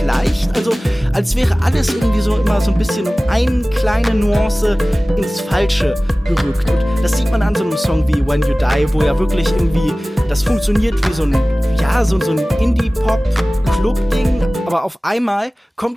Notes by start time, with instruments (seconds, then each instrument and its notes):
Already playing: analog synth bass E1, tine electric piano G3 D4 E4 B4
0.13 snare, high conga, shaker
0.26 kick, snare, shaker
0.42 high conga
0.56 balafon F#4 A4, snare, high conga, shaker
0.72 snare, shaker
0.85 balafon G4 B4, kick, low conga, shaker
1.01 analog synth bass G1, mid tom
1.14 mid tom, shaker
1.30 analog synth bass E1, shaker
1.43 analog synth bass E2, balafon E4 G4, kick, floor tom, shaker
1.59 floor tom
1.72 analog synth bass E1, balafon F#4 A4, floor tom, high conga, shaker
1.88 balafon E4 G4, snare, shaker
1.99 analog synth bass A1, tine electric piano A3 C4 E4, soft synth lead C5, balafon C5 E5, kick, low conga, shaker
2.04 tine electric piano C5
2.30 balafon A4 C5, shaker
2.46 soft synth lead A4, balafon B4 D5, cross-stick, high conga, shaker
2.60 balafon C5 E5, shaker
2.76 high conga
2.89 soft synth lead A4, balafon A4 C5, cross-stick, high conga, shaker
3.05 balafon B4 D5, soft synth lead D5, shaker
3.18 analog synth bass C2, balafon C5 E5, soft synth lead C5, kick, low conga, shaker
3.47 kick, cross-stick, high conga, shaker
3.63 analog synth bass G1, soft synth lead A4, shaker
3.76 soft synth lead C5, cross-stick, shaker
3.93 analog synth bass A1, balafon B4 D5
4.05 soft synth lead A4, balafon A4 C5, clap, high conga, shaker
4.21 analog synth bass F#1, shaker
4.32 analog synth bass E1, tine electric piano G3 D4 E4, soft synth lead B4, balafon B4 E5, kick, low conga, shaker
4.37 tine electric piano B4
4.63 balafon G4 B4, shaker
4.80 soft synth lead A4, balafon B4 D5, cross-stick, high conga, shaker
4.93 balafon B4 E5, kick, shaker
5.09 soft synth lead B4, high conga
5.22 balafon G4 B4, soft synth lead A4, high conga, shaker
5.38 balafon B4 D5, shaker
5.51 analog synth bass G1, soft synth lead B4, balafon B4 E5, kick, low conga, shaker
5.80 soft synth lead D5, kick, cross-stick, high conga, shaker
5.96 analog synth bass E1, shaker
6.09 kick, cross-stick, shaker
6.25 analog synth bass G1, balafon B4 D5
6.38 balafon G4 B4, kick, clap, high conga, shaker
6.54 analog synth bass G1, shaker
6.65 analog synth bass A1, tine electric piano A3 C4 E4, soft synth lead C5, balafon C5 E5, kick, low conga, shaker
6.70 tine electric piano B4
6.77 tine electric piano C5
6.96 balafon A4 C5, shaker
7.12 soft synth lead A4, balafon B4 D5, cross-stick, high conga, shaker
7.26 balafon C5 E5, shaker
7.42 high conga
7.55 soft synth lead A4, balafon A4 C5, cross-stick, high conga, shaker
7.71 balafon B4 D5, soft synth lead D5, shaker
7.84 analog synth bass C2, soft synth lead C5, balafon C5 E5, kick, low conga, shaker
8.13 kick, cross-stick, high conga, shaker
8.29 analog synth bass G1, soft synth lead A4, shaker
8.42 soft synth lead C5, cross-stick, shaker
8.58 analog synth bass A1, balafon B4 D5
8.71 soft synth lead A4, balafon A4 C5, clap, high conga, shaker
8.87 analog synth bass F#1, shaker
8.99 analog synth bass E1, tine electric piano G3 D4 E4, soft synth lead B4, balafon B4 E5, kick, cross-stick, low conga, shaker
9.04 tine electric piano B4
9.29 balafon B4 D5, shaker
9.46 balafon G4 B4, soft synth lead A4, cross-stick, high conga, shaker
9.59 balafon E4 A4, kick, shaker
9.75 soft synth lead B4, high conga
9.88 balafon E4 G4, soft synth lead A4, high conga, shaker
10.04 balafon F#4 A4, shaker
10.17 analog synth bass G1, balafon G4 B4, soft synth lead B4, kick, low conga, shaker
10.46 soft synth lead D5, kick, cross-stick, open hi-hat, high conga, shaker
10.62 analog synth bass E1, shaker
10.75 kick, cross-stick, shaker
10.91 analog synth bass G1, balafon E4 G4
11.04 balafon E4 G4, kick, clap, high conga, shaker
11.21 analog synth bass G1, shaker
11.31 analog synth bass A1, tine electric piano A3 C4 E4, soft synth lead C5, balafon C5 E5, kick, low conga, shaker
11.37 tine electric piano C5
11.62 balafon A4 C5, shaker
11.79 soft synth lead A4, balafon B4 D5, cross-stick, high conga, shaker
11.92 balafon C5 E5, shaker
12.08 high conga
12.21 soft synth lead A4, balafon A4 C5, cross-stick, high conga, shaker
12.37 balafon B4 D5, soft synth lead D5, shaker
12.50 analog synth bass C2, soft synth lead C5, balafon C5 E5, kick, low conga, shaker
12.79 kick, cross-stick, high conga, shaker
12.95 analog synth bass G1, soft synth lead A4, shaker
13.09 soft synth lead C5, cross-stick, shaker
13.24 analog synth bass A1, balafon B4 D5
13.37 soft synth lead A4, balafon A4 C5, clap, high conga, shaker
13.53 analog synth bass F#1, shaker
13.64 analog synth bass E1, tine electric piano G3 D4 E4, soft synth lead B4, balafon B4 E5, kick, low conga, shaker
13.69 tine electric piano B4
13.95 balafon G4 B4, shaker
14.12 soft synth lead A4, balafon B4 D5, cross-stick, high conga, shaker
14.25 balafon B4 E5, kick, shaker
14.40 soft synth lead B4, high conga
14.54 balafon G4 B4, soft synth lead A4, high conga, shaker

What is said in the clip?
leicht. Also als wäre alles irgendwie so immer so ein bisschen um eine kleine Nuance ins Falsche gerückt. Und das sieht man an so einem Song wie When You Die, wo ja wirklich irgendwie das funktioniert wie so ein, ja, so, so ein Indie-Pop Club-Ding, aber auf einmal kommt